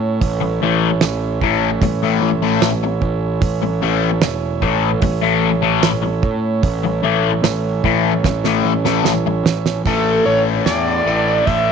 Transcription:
0.00 0.19 A2 medium
0.00 9.83 A3 medium
0.00 9.83 C#4 medium
0.00 9.83 E4 medium
0.00 9.82 C#5 medium
0.00 9.83 E5 medium
0.21 0.59 A1 medium
0.21 kick loud
0.21 open hi-hat soft
0.40 muted distorted electric guitar stroke medium
0.62 0.99 A1 medium
0.62 0.88 A2 medium
0.62 0.88 E3 medium
0.62 0.89 A3 medium
1.01 1.39 A1 medium
1.01 muted distorted electric guitar stroke soft
1.01 snare medium
1.01 open hi-hat soft
1.01 tambourine loud
1.41 1.79 A1 medium
1.41 1.68 A2 medium
1.41 1.69 E3 medium
1.41 1.69 A3 medium
1.41 kick medium
1.81 2.19 A1 medium
1.81 muted distorted electric guitar stroke soft
1.81 kick loud
1.81 open hi-hat medium
2.03 2.29 A2 medium
2.03 2.29 E3 medium
2.03 2.29 A3 medium
2.22 2.59 A1 medium
2.42 2.69 A2 medium
2.42 2.69 E3 medium
2.42 2.68 A3 medium
2.62 2.99 A1 medium
2.62 snare medium
2.62 open hi-hat medium
2.62 tambourine medium
2.83 muted distorted electric guitar stroke soft
3.02 3.39 A1 medium
3.02 kick medium
3.42 3.79 A1 medium
3.42 kick loud
3.42 open hi-hat medium
3.62 muted distorted electric guitar stroke medium
3.82 4.20 A1 medium
3.82 4.08 A2 medium
3.82 4.09 E3 medium
3.82 4.09 A3 medium
4.22 4.60 E1 medium
4.22 muted distorted electric guitar stroke soft
4.22 snare medium
4.22 open hi-hat soft
4.22 tambourine medium
4.62 5.00 A1 medium
4.62 4.89 A2 medium
4.62 4.89 E3 medium
4.62 4.89 A3 medium
4.62 kick medium
5.02 5.79 A1 medium
5.02 muted distorted electric guitar stroke soft
5.02 kick loud
5.02 open hi-hat medium
5.21 5.49 A2 medium
5.21 5.49 E3 medium
5.21 5.48 A3 medium
5.62 5.89 A2 medium
5.62 5.89 E3 medium
5.62 5.89 A3 medium
5.83 6.21 A1 medium
5.83 snare medium
5.83 open hi-hat soft
5.83 tambourine medium
6.02 muted distorted electric guitar stroke soft
6.23 6.61 A2 medium
6.23 kick medium
6.63 7.01 A1 medium
6.63 kick loud
6.63 open hi-hat soft
6.83 muted distorted electric guitar stroke medium
7.03 7.41 A1 medium
7.03 7.30 A2 medium
7.03 7.30 E3 medium
7.03 7.30 A3 loud
7.43 7.81 A1 medium
7.43 muted distorted electric guitar stroke soft
7.43 snare medium
7.43 open hi-hat soft
7.43 tambourine medium
7.84 8.22 A1 medium
7.84 8.11 A2 medium
7.84 8.11 E3 medium
7.84 8.11 A3 medium
7.84 kick medium
8.24 8.62 A1 medium
8.24 muted distorted electric guitar stroke soft
8.24 kick loud
8.24 snare medium
8.44 8.72 A2 medium
8.44 8.71 E3 medium
8.44 8.71 A3 medium
8.44 snare soft
8.65 9.02 A1 medium
8.85 9.12 A2 medium
8.85 9.12 E3 medium
8.85 9.11 A3 medium
8.85 snare medium
9.05 9.43 A1 medium
9.05 snare medium
9.05 tambourine medium
9.26 muted distorted electric guitar stroke soft
9.45 9.83 A1 medium
9.45 snare medium
9.66 snare medium
9.85 10.19 A1 medium
9.85 11.05 A2 medium
9.85 11.06 E3 medium
9.85 11.72 A3 medium
9.85 11.05 A3 medium
9.85 11.72 D4 soft
9.85 11.72 E4 medium
9.85 10.24 A4 medium
9.85 11.72 E5 medium
9.85 kick loud
9.85 open hi-hat soft
9.85 tambourine medium
10.26 10.59 A1 medium
10.26 10.40 C#5 medium
10.66 10.99 E2 medium
10.66 11.48 D5 medium
10.66 snare medium
10.66 open hi-hat soft
10.66 tambourine medium
10.87 tambourine soft
11.06 11.40 A1 medium
11.06 11.72 A2 medium
11.06 11.72 E3 medium
11.06 11.72 A3 medium
11.06 tambourine soft
11.28 tambourine soft
11.46 11.72 A1 medium
11.46 11.72 E5 loud
11.46 kick loud
11.46 open hi-hat soft
11.46 tambourine soft

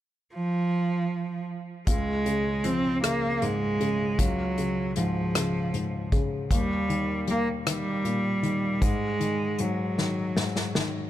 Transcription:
0.34 1.45 F3 medium
1.87 4.15 C#2 soft
1.87 2.66 G#3 medium
1.87 kick medium
1.87 closed hi-hat medium
2.26 3.01 C#3 soft
2.26 closed hi-hat soft
2.64 4.15 F3 soft
2.64 3.02 C4 medium
2.64 closed hi-hat soft
3.03 3.79 C#3 soft
3.03 3.43 A#3 medium
3.03 cross-stick medium
3.03 closed hi-hat medium
3.42 4.17 G#2 soft
3.42 4.20 G#3 medium
3.42 closed hi-hat soft
3.80 4.18 C#3 soft
3.80 closed hi-hat soft
4.19 6.47 C#2 soft
4.19 4.95 F#3 medium
4.19 kick medium
4.19 closed hi-hat medium
4.58 5.34 C#3 soft
4.58 closed hi-hat soft
4.96 5.72 G#2 soft
4.96 6.08 F3 medium
4.96 closed hi-hat soft
5.35 6.11 C#3 soft
5.35 cross-stick medium
5.35 closed hi-hat medium
5.74 6.48 G#2 soft
5.74 closed hi-hat soft
6.12 6.49 C#3 soft
6.12 kick medium
6.12 closed hi-hat soft
6.51 8.78 D#2 soft
6.51 7.25 G3 medium
6.51 kick medium
6.51 closed hi-hat medium
6.89 7.65 D#3 soft
6.89 closed hi-hat soft
7.28 8.78 G3 soft
7.28 7.47 A#3 medium
7.28 closed hi-hat soft
7.66 8.41 D#3 soft
7.66 8.85 G3 medium
7.66 cross-stick medium
7.66 closed hi-hat medium
8.05 8.79 A#2 soft
8.05 closed hi-hat soft
8.43 8.80 D#3 soft
8.43 closed hi-hat soft
8.82 9.58 G#2 soft
8.82 9.62 G#3 medium
8.82 kick medium
8.82 closed hi-hat medium
9.20 9.96 D#3 soft
9.20 closed hi-hat soft
9.59 10.35 G#2 soft
9.59 10.75 F#3 medium
9.59 closed hi-hat soft
9.98 10.74 D#3 soft
9.98 snare soft
10.37 11.09 G#2 soft
10.37 snare medium
10.56 snare soft
10.75 11.09 D#3 soft
10.75 snare medium

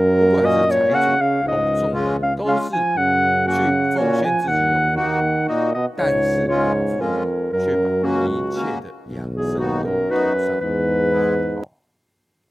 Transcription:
0.00 0.43 F#2 medium
0.00 0.89 F#2 loud
0.00 0.47 A#4 loud
0.41 0.66 A#2 medium
0.41 0.65 A#3 medium
0.41 0.65 C#4 medium
0.41 0.65 F#4 medium
0.45 0.72 D#5 loud
0.66 0.93 A#2 medium
0.71 0.96 C#5 loud
0.90 1.19 C#3 medium
0.90 1.14 A#3 medium
0.90 1.14 C#4 medium
0.90 1.14 F#4 medium
0.95 1.23 F#5 medium
1.19 1.43 C#3 medium
1.19 1.45 F5 medium
1.42 2.42 C#2 medium
1.42 1.89 G#2 medium
1.48 1.91 D#5 loud
1.93 2.16 G#3 medium
1.93 2.17 C#4 medium
1.93 2.17 F4 medium
2.21 2.32 C#3 medium
2.21 2.34 F5 medium
2.44 2.58 C#3 medium
2.44 2.67 G#3 medium
2.44 2.68 C#4 soft
2.44 2.67 F4 medium
2.48 2.59 F5 medium
2.73 2.99 F3 medium
2.73 2.99 G#5 loud
2.96 3.94 F#2 medium
2.96 3.47 C#3 medium
2.96 3.47 F#5 loud
3.46 4.02 C#3 medium
3.46 3.69 A#3 medium
3.46 3.69 C#4 medium
3.46 3.69 F#4 medium
3.46 4.00 F#5 medium
3.96 4.20 A#3 medium
3.96 4.19 C#4 soft
3.96 4.20 F#4 soft
3.96 4.27 C#5 medium
4.00 4.26 A#2 medium
4.24 4.43 F3 medium
4.24 4.41 G#5 medium
4.41 4.52 F3 medium
4.41 4.49 G#5 medium
4.47 5.45 D#2 medium
4.47 4.99 D#3 medium
4.47 4.96 F#5 loud
4.96 5.20 A#3 medium
4.96 5.20 D#4 soft
4.96 5.20 F#4 medium
4.96 5.44 F#5 medium
5.00 5.46 D#3 medium
5.46 5.73 A#2 medium
5.46 5.70 A#3 medium
5.46 5.71 D#4 medium
5.46 5.70 F#4 medium
5.46 5.72 D#5 medium
5.75 5.86 B2 medium
5.75 5.86 D#5 medium
5.99 6.99 C#2 medium
5.99 6.47 G#2 medium
5.99 6.46 C#5 medium
6.48 7.02 G#2 medium
6.48 6.73 G#3 medium
6.48 6.72 C#4 medium
6.48 6.73 F4 medium
6.48 7.02 C#5 medium
7.00 7.52 F2 medium
7.00 7.23 G#3 medium
7.00 7.23 C#4 soft
7.00 7.23 F4 medium
7.00 7.52 A#4 medium
7.52 8.53 F#2 medium
7.52 8.05 F#2 medium
7.52 8.06 A#4 medium
8.02 8.82 C#2 medium
8.02 8.26 A#3 medium
8.02 8.26 C#4 soft
8.02 8.26 F#4 medium
8.02 8.82 F#4 medium
8.55 8.79 A#3 medium
8.55 8.79 C#4 soft
8.55 8.79 F#4 medium
9.07 10.07 B1 medium
9.35 9.62 E2 medium
9.35 9.60 G#4 medium
9.58 9.87 D#2 medium
9.58 9.81 B3 medium
9.58 9.82 D#4 soft
9.58 9.82 F#4 medium
9.58 9.87 F#4 medium
9.85 10.12 F#2 medium
9.85 10.12 A#4 medium
10.09 10.61 F#2 medium
10.09 10.33 B3 soft
10.09 10.33 D#4 soft
10.09 10.33 F#4 medium
10.09 10.60 B4 medium
10.61 11.59 E2 medium
10.61 11.64 G#2 medium
10.61 11.64 B4 medium
11.12 11.34 G#3 medium
11.12 11.35 B3 medium
11.12 11.34 E4 medium

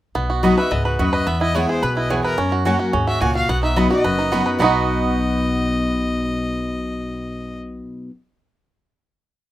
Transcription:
0.15 0.52 B1 medium
0.15 0.68 B2 medium
0.15 0.42 B3 medium
0.30 0.69 F#4 medium
0.43 0.57 F#3 medium
0.43 0.52 B3 medium
0.43 0.70 B3 medium
0.43 0.57 B3 medium
0.43 0.58 D#4 medium
0.43 0.53 F#4 loud
0.43 0.56 F#4 medium
0.43 0.53 D#5 medium
0.43 0.53 B5 loud
0.57 0.72 D#4 soft
0.57 0.71 F#4 medium
0.57 0.84 B4 medium
0.57 0.73 E5 medium
0.71 0.95 C#2 medium
0.71 0.98 G#2 medium
0.71 1.11 B3 medium
0.71 0.86 D#5 medium
0.85 1.01 F#4 soft
0.85 1.12 B4 medium
0.99 1.23 D#2 medium
0.99 1.26 F#2 medium
0.99 1.08 B3 medium
0.99 1.27 F#4 medium
0.99 1.08 F#4 medium
0.99 1.15 B4 medium
0.99 1.09 D#5 medium
0.99 1.09 B5 medium
1.13 1.27 B4 medium
1.13 1.29 D#5 loud
1.27 1.64 E2 loud
1.27 1.80 E2 medium
1.27 1.54 B3 medium
1.27 1.41 E5 medium
1.41 1.80 E4 medium
1.41 1.56 D#5 medium
1.54 1.81 E3 loud
1.54 1.82 G#3 medium
1.54 1.64 B3 medium
1.54 1.94 B3 medium
1.54 1.82 B3 medium
1.54 1.64 E4 loud
1.54 1.82 E4 loud
1.54 1.64 B4 medium
1.54 1.68 C#5 medium
1.54 1.64 G#5 medium
1.69 2.08 G#4 medium
1.69 1.84 C5 medium
1.82 2.19 B1 medium
1.82 2.36 B2 medium
1.82 2.22 B4 medium
1.82 1.96 B4 medium
1.97 2.36 E4 medium
1.97 2.12 D#5 medium
2.10 2.37 E2 medium
2.10 2.20 B3 medium
2.10 2.20 E4 medium
2.10 2.38 G#4 medium
2.10 2.20 B4 medium
2.10 2.24 C#5 medium
2.10 2.20 G#5 medium
2.24 2.50 A#4 medium
2.24 2.38 B4 medium
2.38 2.91 F#2 medium
2.38 2.75 F#2 medium
2.38 2.64 C#4 medium
2.52 2.79 F#4 medium
2.65 2.92 F#3 medium
2.65 2.75 A#3 medium
2.65 2.92 A#3 medium
2.65 2.92 C#4 medium
2.65 2.93 C#4 medium
2.65 2.75 F#4 loud
2.65 2.93 F#4 loud
2.65 2.75 C#5 medium
2.65 2.75 F#5 loud
2.79 3.07 F#4 medium
2.93 3.17 D#2 medium
2.93 3.20 G#2 medium
2.93 3.33 C#4 medium
3.07 3.21 F#4 medium
3.07 3.22 E5 medium
3.21 3.45 C#2 medium
3.21 3.48 A#2 medium
3.21 3.30 A#3 medium
3.21 3.30 F#4 medium
3.21 3.35 F#4 medium
3.21 3.31 C#5 medium
3.21 3.31 F#5 medium
3.21 3.35 G#5 loud
3.35 3.90 F#4 medium
3.35 3.51 F5 loud
3.49 3.85 B1 medium
3.49 4.02 B2 medium
3.49 3.75 B3 medium
3.49 3.63 F#5 medium
3.63 4.02 D#4 medium
3.63 3.78 E5 medium
3.76 3.90 F#3 medium
3.76 4.16 B3 medium
3.76 3.86 B3 medium
3.76 3.90 B3 medium
3.76 3.91 D#4 medium
3.76 3.86 F#4 medium
3.76 3.89 F#4 medium
3.76 3.91 D#5 medium
3.76 3.86 D#5 loud
3.76 3.86 B5 medium
3.90 4.05 D#4 medium
3.90 4.29 F#4 medium
3.90 4.04 F#4 medium
3.90 4.49 D#5 medium
4.04 4.41 F#1 medium
4.04 4.57 F#2 medium
4.04 4.43 B4 medium
4.18 4.57 D#4 medium
4.32 4.58 F#3 medium
4.32 4.41 B3 medium
4.32 4.59 B3 medium
4.32 4.59 D#4 medium
4.32 4.60 F#4 medium
4.32 4.41 F#4 medium
4.32 4.59 F#4 loud
4.32 4.41 D#5 medium
4.32 4.42 B5 medium
4.46 4.60 B4 medium
4.59 7.79 B1 loud
4.59 8.09 B2 medium
4.59 8.09 F#3 medium
4.59 8.09 B3 medium
4.59 7.80 B3 medium
4.59 8.10 B3 medium
4.59 8.11 D#4 medium
4.59 7.82 D#4 medium
4.59 8.09 F#4 medium
4.59 8.12 F#4 loud
4.59 8.10 D#5 medium
4.59 7.57 D#5 medium
4.59 8.11 B5 medium
4.64 7.84 F#4 medium

